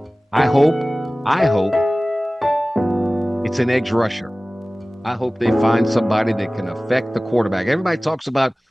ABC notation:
X:1
M:4/4
L:1/8
Q:"Swing 16ths" 1/4=88
K:A
V:1 name="Upright piano"
z [Af]2 z [Ge] [Ge]2 [da]- | [da]6 z2 | [A,,B,CEG]8 |]
V:2 name="Upright piano" clef=bass
z [C,E,B,]3 z4 | [=G,,=F,B,]8 | z8 |]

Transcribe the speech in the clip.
I hope, I hope it's an edge rusher. I hope they find somebody that can affect the quarterback. Everybody talks about